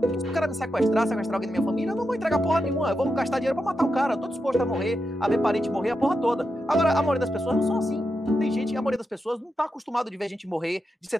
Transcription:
\new Staff \with { instrumentName = "Felt piano" } { \time 3/4 \key cis \phrygian \tempo 4 = 80 << { b'4 a'4. r8 | e''8 cis''2~ cis''8 | b'4 gis'4. r8 | e''2. | } \\ { fis,4 <a cis' e'>4 <a cis' e'>4 | fis,4 <b cis' e'>4 <b cis' e'>4 | fis,4 <b cis' e'>4 <b cis' e'>4 | fis,4 <a d' fis'>4 <a d' fis'>4 | } >> }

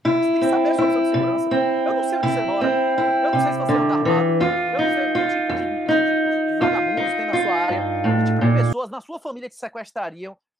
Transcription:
\new Staff \with { instrumentName = "Steel-string acoustic guitar" } { \time 12/8 \key f \major \tempo 4. = 55 << { e'8 c'8 e'4 c'4 e'8 c'8 e'2 | f'8 ees'8 f'4 ees'4 f'8 ees'8 f'2 | } \\ { c4 r8 c4 r8 c4 r8 c8 d8 e8 | f,4 r8 f,4 r8 f,4 r8 g,8 a,8 bes,8 | } >> }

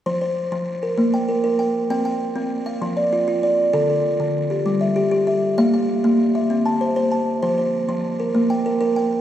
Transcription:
<<
  \new Staff \with { instrumentName = "Kalimba" } { \time 12/8 \key f \major \tempo 4. = 130 c''8 c''4. r8 bes'4 g''8 bes'4 g''4 | g''8 g''4. r8 f''4 d''8 f'4 d''4 | a'8 a'4. r8 g'4 e''8 g'4 e''4 | f''8 f''4. r8 e''4 a''8 c''4 a''4 |
c''8 c''4. r8 bes'4 g''8 bes'4 g''4 | }
  \new Staff \with { instrumentName = "Kalimba" } { \time 12/8 \key f \major f4 r8 f4 r8 bes4 r8 bes'4 r8 | c'4 r8 c'4 r8 f4 r8 f'4 r8 | d4 r8 d4 r8 g4 r8 g'4 r8 | bes4 r8 bes4 r8 c'4 r8 c''4 r8 |
f4 r8 f4 r8 bes4 r8 bes'4 r8 | }
>>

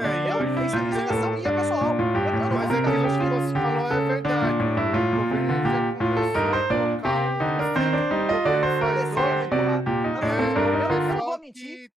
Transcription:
<<
  \new Staff \with { instrumentName = "Grand piano" } { \time 4/4 \key g \minor \tempo 4 = 86 << { r1 | r1 | g'8. a'16 bes'16 c''16 d''8 g'8. bes'16 c''8. ees''16 | d''16 c''16 bes'8 c''8 d''8 g'8. a'16 bes'4 | } \\ { d'8. e'16 f'16 g'16 a'8 d'8. f'16 g'8. bes'16 | a'16 g'16 f'8 g'8 a'8 d'8. e'16 f'4 | r8 f'8 ees'8 d'8 c'8 ees'16 d'16 c'16 d'16 ees'16 f'16 | fis'4 g'8 fis'8 r16 ees'16 d'16 c'16 d'16 ees'16 f'16 g'16 | } >> }
  \new Staff \with { instrumentName = "Grand piano" } { \clef bass \time 4/4 \key g \minor d8 c8 bes,8 a,8 g,8 bes,16 a,16 g,16 a,16 bes,16 c16 | cis4 d8 cis8 d16 bes,16 a,16 g,16 a,16 bes,16 c16 d16 | bes,8 a,8 g,8 bes,8 c8 d8 ees8 g8 | d4 d8 c8 bes,8 a,8 g,8 d8 | }
>>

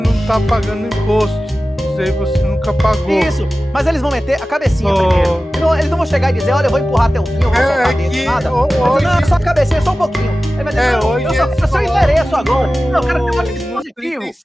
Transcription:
<<
  \new Staff \with { instrumentName = "Steel-string acoustic guitar" } { \time 4/4 \key aes \lydian \tempo 4 = 104 aes8 g'8 ees'8 g'8 ees'8 g'8 c''8 g'8 | r8 aes'8 f'8 aes'8 f'8 aes'8 des''8 aes'8 | ees8 g'8 ees'8 g'8 ees'8 g'8 d''8 g'8 | ees8 g'8 ees'8 g'8 ees'8 g'8 d''8 g'8 |
aes8 g'8 ees'8 g'8 ees'8 g'8 c''8 g'8 | r8 f'8 des'8 f'8 des'8 f'8 bes'16 c''16 f'8 | }
  \new Staff \with { instrumentName = "Fingered electric bass" } { \clef bass \time 4/4 \key aes \lydian aes,,8 aes,,8. r16 aes,,4 c,8 d,8 c,8 | des,8 des,8. r16 des,4 c,4 r8 | ees,8 ees,8. r16 ees,4 f,8 g,8 d,8 | ees,8 ees,8. r16 ees,8 r16 d,16 d,16 c,16 d,16 r16 g,,8 |
aes,,8 aes,,8. r16 aes,,4 c,8 d,8 c,8 | des,8 des,8. r16 des,4 c,4 r8 | }
  \new DrumStaff \with { instrumentName = "Drums" } \drummode { \time 4/4 <cymc hh bd>8 hh16 <bd ss>16 hh8 <hh ss>8 hh8 hh8 hh8 hh8 | <hh bd>8 hh16 <bd ss>16 hh8 <hh ss>8 hh8 hh8 hh8 hh8 | <hh bd>8 hh16 <bd ss>16 hh8 <hh ss>8 hh8 hh8 hh8 hh8 | <hh bd>8 hh16 <bd ss>16 <hh ss>8 <hh ss>8 hh8 hh8 <hh sn>16 tommh16 <hh toml>16 tomfh16 |
<hh bd>8 hh16 <bd ss>16 hh8 <hh ss>8 hh8 hh8 hh8 hh8 | <hh bd>8 hh16 <bd ss>16 hh8 <hh ss>8 hh8 hh8 hh8 hh8 | }
>>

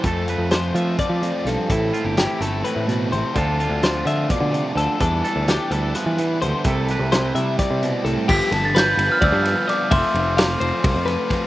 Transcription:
<<
  \new Staff \with { instrumentName = "Glockenspiel" } { \time 7/8 \key f \lydian \tempo 4 = 128 r2. r8 | r2. r8 | r2. r8 | r2. r8 |
r2. r8 | b'''8. a'''16 g'''8. f'''16 e'''4 d'''8 | c'''2. r8 | }
  \new Staff \with { instrumentName = "Clean electric guitar" } { \time 7/8 \key f \lydian a'4 c''8 e''8 d''4 a'8 | a'4 g'8 a'8 b'4 c''8 | a'4 c''8 e''8 d''4 a'8 | a'4 g'8 a'8 b'4 c''8 |
a'4 c''8 e''8 d''4 a'8 | g'8 a'8 b'4 d''8 b'8 d''8 | e''4 f''8 c''4 b'4 | }
  \new Staff \with { instrumentName = "Overdriven electric guitar" } { \time 7/8 \key f \lydian <f a c' f'>8 <a c' f'>8 <f a c' f'>8 <f a c' f'>8 <f a c' f'>8 <f a c' f'>8 <f a c' f'>8 | <a, e a c' e'>8 <a c' e'>8 <e a c' e'>8 <a, e a c' e'>8 <e a c' e'>8 <a, e a c' e'>8 <e a c' e'>8 | <d a d' f'>8 <a d' f'>8 <d a d' f'>8 <d a d' f'>8 <d a d' f'>8 <d a d' f'>8 <d a d' f'>8 | <e g b e'>8 <g b e'>8 <e g b e'>8 <e g b e'>8 <e g b e'>8 <e g b e'>8 <e g b e'>8 |
<c g c' e'>8 <g c' e'>8 <c g c' e'>8 <c g c' e'>8 <c g c' e'>8 <c g c' e'>8 <c g c' e'>8 | <g, d f b f'>8 <f b f'>8 <d f b f'>8 <f b f'>8 <g, d f b f'>4 <d f b f'>8 | <f a c' f'>8 <a c' f'>8 <f a c' f'>8 <a c' f'>8 <f a c' f'>4 <f a c' f'>8 | }
  \new Staff \with { instrumentName = "Clean electric guitar" } { \clef bass \time 7/8 \key f \lydian << { <f a a'>8 b'2. | e'8 f'16 g'16 e'2~ e'8 | <f c' d' f'>8 f'8 d'2~ d'8 | d'8 a'8 d'2~ d'8 |
<g a e' a'>8 b'8 e'2~ e'8 | r2. r8 | r2. r8 | } \\ { f,4. f4 f,8 g,8 | a,4. a8 a,8 b,8 c8 | d4. f8 b,8 c8 d8 | e4. g8 f8 e8 d8 |
c4. g8 c8 b,8 a,8 | r2. r8 | r2. r8 | } >> }
  \new Staff \with { instrumentName = "Picked electric bass" } { \clef bass \time 7/8 \key f \lydian f,8. f,8. f8 r16 f8 r16 b,,16 r16 | a,,8 r16 g,,8 r16 g,,8 r16 a,8. a,,16 r16 | d,8. d,8. d8 r16 d8 r16 d,16 r16 | e,8 r16 d,8 r16 d,8 r16 e8. d,16 r16 |
c,8. c,8. c8 r16 c8 r16 c,16 r16 | g,,16 r16 g,,4 g,,16 r16 d,16 g,8 r8. | f,,16 r16 f,,4 f,,16 r16 c,16 f,8 r8. | }
  \new DrumStaff \with { instrumentName = "Drums" } \drummode { \time 7/8 <hh bd>8 hh8 <hh sn>8 hh8 <hh bd>8 hh8 <hh sn>8 | <hh bd>8 hh8 <hh sn>8 <hh sn>8 hh8 <hh sn>8 hh8 | <hh bd>8 hh8 <hh sn>8 <hh sn>8 <hh bd>8 hh8 <hh sn>8 | <hh bd>8 <hh sn>8 <hh sn>8 hh8 <hh sn>8 hh8 hh8 |
<hh bd>8 <hh sn>8 <hh sn>8 hh8 <hh bd sn>8 hh8 hh8 | <cymc bd>8 <cymr sn>8 <cymr sn>8 cymr8 <bd cymr>8 <cymr sn>8 <cymr sn>8 | <bd cymr>8 cymr8 <cymr sn>8 cymr8 <bd cymr>8 <cymr sn>8 <bd cymr sn>8 | }
>>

